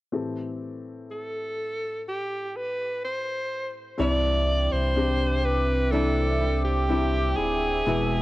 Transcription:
0.12 A2 E3 C4 G4 A4
1.11 A4
2.08 G4
2.56 B4
3.05 C5
3.98 C2 G2 C3 E3 G3 C4 D4 E4 D5 E5 G5 D6
4.02 E4
4.72 C2 C5
4.96 C4 D4 G4
5.45 B4
5.92 C3 E3 G3 C4 D4 E4 A4 G5
6.41 G3 D4 E4
6.65 G4
6.89 E3 G3 C4 D4 E4
7.36 D1 D4 E4 G#4
7.86 E1 E2 B2 E3 G#3 B3 E4 B4 G#5 E6

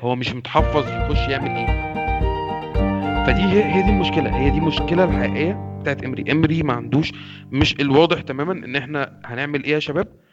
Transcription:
0.58 A#2 A#4 D5 F5, bombo low
0.72 D5 F5
0.86 F3 A#4 D5 F5
0.99 A#4 D5 F5, bombo low
1.12 A#3 A#4 D5 F5, bombo low
1.28 D5 F5
1.40 F3 A#4 D5 F5 A#5
1.44 G5
1.55 A#4 D5 F5
1.67 D#3 G4 A#4 D#5 G5 A#5, bombo low
1.81 A#4 D#5 A#5
1.95 A#3 A#4 D#5 G5 A#5
2.07 G4 A#4 D#5 G5 A#5, bombo low
2.19 G4 A#4 D#5 G5 A#5, bombo low
2.35 A#4 D#5 A#5
2.47 A#3 A#4 D#5 G5 A#5
2.61 G4 A#4 D#5 G5 A#5
2.74 G4 A#4 D5 G5 A#5, bombo low
2.78 G2
2.87 A#4 D5 A#5
3.01 D3 A#4 D5 F5 G5 A#5
3.15 G4 A#4 D5 G5 A#5, bombo low
3.28 A#4 D5 G5 A#5, bombo low
3.32 G3
3.42 A#4 D5 A#5
3.57 D3 A#4 D5 G5 A#5
3.72 G4 A#4 D5 G5 A#5
3.86 G2 G4 A#4 D5 G5 A#5, bombo low
4.01 A#4 D5 A#5
4.17 D3 A#4 D5 G5 A#5
4.30 G4 A#4 D5 G5 A#5, bombo low
4.45 G3 A#4 D5 G5 A#5, bombo low
4.62 A#4 D5 A#5
4.77 D3 A#4 D5 G5 A#5, bombo rim, bombo low
4.97 G4 A#4 D5 G5 A#5
5.07 G2 D3 A#3 G4, bombo low
5.12 G4 D5 G5
5.17 A#4 D5
5.24 A#5

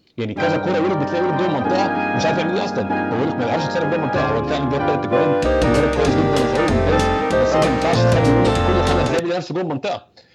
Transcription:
0.35 G2 G3 C4 D#4 A#4 C5 D5 D#5 G5
0.39 D#4 A#4
0.68 G3 C4 D#4 A#4
0.88 A#4 D5
0.99 G3 C4 D#4 A#4
1.22 A#5
1.32 G3 C4 D#4 A#4 C6
1.43 D6
1.53 D#6
1.63 G2 F3 G3 A#3 C4 D#4 G#4 A#4 D#5 F5 G5 G#5
1.94 G3 A#3 D#4 G#4
2.15 G3 F4 A#4 C5 D5
2.25 G3 A#3 D#4 G#4
2.58 G3 A#3 D#4 G#4
2.88 G2 F3 G3 A#3 C4 D#4 G#4 A#4 D#5 F5 G5 G#5
3.20 G3 A#3 D#4 G#4
3.51 G3 A#3 D#4 F4 G#4 A#4 C5 D5 F5 G5 A#5
3.83 G3 A#3 D#4 G#4
4.14 D2 D3 F3 C4 F4 G#4 C5 D5 F5 G#5
4.19 C4 G#4
4.47 D3 C4 F4 G#4
4.78 G2 D3 F3 G3 B3 D4 F4 G4 B4 D5 F5 G5
5.11 G3 D4 F4 B4
5.42 C2 C3 D#3 A#3 D4 D#4 G4 C5, ride
5.61 D#3 G3 A#3 D4 D#4 A#4, kick, ride
5.74 C3 D#3 A#3 D4, hi-hat pedal
5.93 F3 A#3 D4 G#4, ride
6.04 G1 C3 D#3 G3 A#3 C4 D4 G4, ride
6.36 C3 D#3 A#3 D4, cross-stick, hi-hat pedal, ride
6.55 G3 D4 D#4 A#4, ride
6.68 F1 F2 D#3 A3 C4 D4 G4, ride
6.87 D#3 G3 A3 C4 D4 D#4 A4
6.98 F2 D#3 A3 D4, hi-hat pedal, ride
7.19 G3 C4 D#4 A#4, muted upright bass stroke
7.30 C2 F2 D#3 A3 D4 D#4 G4 C5, ride
7.52 C4 G4 A4 D#5
7.62 C2 F2 D#3 G3 A3 C4 D4 D#4 A#4, cross-stick, hi-hat pedal, ride
7.81 ride
7.92 A#1 F3 A3 A#3 C4 D4 F4 A4 C5, ride
8.12 F3 C4 D4 A#4, kick, ride
8.23 F3 A3 A#3 C4 D4 A4 C5, hi-hat pedal
8.43 A1 F3 C4 D4 A4, snare
8.55 F1 A#3 D4 A4 C5, ride
8.87 A#3 D4 A4 C5, cross-stick, hi-hat pedal, ride
9.06 D#3 A3 C4 G4, muted upright bass stroke, ride

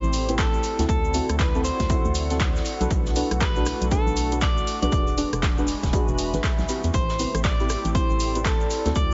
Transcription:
Already playing: A3 C4 E4 G4 A4 C5 D5 G5
0.03 A1, shaker
0.13 closed hi-hat, open hi-hat, shaker
0.29 C4 E4 G4 B4, closed hi-hat, shaker
0.38 A4, kick, snare, clap, closed hi-hat, shaker
0.54 shaker
0.63 C4 E4 F#4, closed hi-hat, open hi-hat, shaker
0.79 D2 C4 E4 F#4 A4, snare, closed hi-hat, shaker
0.89 D2 A4, kick, closed hi-hat, shaker
0.96 F#5
1.05 shaker
1.14 C4 E4 F#4 A4, closed hi-hat, open hi-hat, shaker
1.29 D2, cross-stick, closed hi-hat, shaker
1.39 B4, kick, snare, clap, closed hi-hat, shaker
1.55 C4 E4 F#4 A4, shaker
1.64 C5, closed hi-hat, open hi-hat, shaker
1.80 D2, kick, snare, closed hi-hat, shaker
1.90 C4 E4 F#4 A4, kick, closed hi-hat, shaker
2.05 D2, shaker
2.15 closed hi-hat, open hi-hat, shaker
2.30 C4 E4 F#4 A4, snare, closed hi-hat, shaker
2.40 kick, snare, clap, closed hi-hat, shaker
2.56 snare, shaker
2.65 A3 D4, closed hi-hat, open hi-hat, shaker
2.80 B1 D4 F#4 A4 B4, closed hi-hat, shaker
2.90 B1, kick, closed hi-hat, shaker
3.05 snare, shaker
3.15 D4 F#4 A4 B4, closed hi-hat, open hi-hat, shaker
3.31 B1, cross-stick, closed hi-hat, shaker
3.41 B4, kick, snare, clap, closed hi-hat, shaker
3.56 D4 F#4 A4 B4, closed hi-hat, shaker
3.66 cross-stick, closed hi-hat, open hi-hat, shaker
3.81 B1, closed hi-hat, shaker
3.91 D4 F#4 A4 B4, kick, closed hi-hat, shaker
4.07 B1, shaker
4.16 closed hi-hat, open hi-hat, shaker
4.32 D4 F#4 A4 B4, closed hi-hat, shaker
4.41 D5, kick, snare, clap, closed hi-hat, shaker
4.57 shaker
4.67 open hi-hat, shaker
4.82 B1 D4 F#4 G#4 B4 D5, closed hi-hat, shaker
4.92 E1 G#3 F#4, kick, closed hi-hat, shaker
5.07 B5, closed hi-hat, shaker
5.12 G#5
5.17 D4 F#4 G#4 B4, closed hi-hat, open hi-hat, shaker
5.33 E1, cross-stick, closed hi-hat, shaker
5.42 kick, snare, clap, closed hi-hat, shaker
5.51 E5
5.58 D4 F#4 G#4 B4, shaker
5.67 closed hi-hat, open hi-hat, shaker
5.83 E1, kick, snare, closed hi-hat, shaker
5.93 D4 F#4 G#4 B4, kick, closed hi-hat, shaker
6.08 E1, shaker
6.18 closed hi-hat, open hi-hat, shaker
6.33 G#1 D4 F#4 G#4 B4, snare, closed hi-hat, shaker
6.44 kick, snare, clap, closed hi-hat, shaker
6.58 B1, snare, shaker
6.69 C4 E4 G4 B4, closed hi-hat, open hi-hat, shaker
6.84 E2, closed hi-hat, shaker
6.94 A1 A3 C4 E4 G4 C5, kick, closed hi-hat, shaker
7.09 snare, shaker
7.19 C4 E4 G4 B4, closed hi-hat, open hi-hat, shaker
7.28 A4 D5
7.34 A1, cross-stick, closed hi-hat, shaker
7.44 D5, kick, snare, clap, closed hi-hat, shaker
7.58 C4 E4 G4 B4 G5, closed hi-hat, shaker
7.69 cross-stick, closed hi-hat, open hi-hat, shaker
7.85 A1, closed hi-hat, shaker
7.95 C4 E4 G4 C5, kick, closed hi-hat, shaker
8.10 A1, shaker
8.20 closed hi-hat, open hi-hat, shaker
8.35 C4 E4 G4 B4, closed hi-hat, shaker
8.44 A4, kick, snare, clap, closed hi-hat, shaker
8.60 shaker
8.70 E4 F#4, closed hi-hat, open hi-hat, shaker
8.86 D2 C4 E4 F#4 A4, snare, closed hi-hat, shaker
8.95 D2 D5, kick, closed hi-hat, shaker

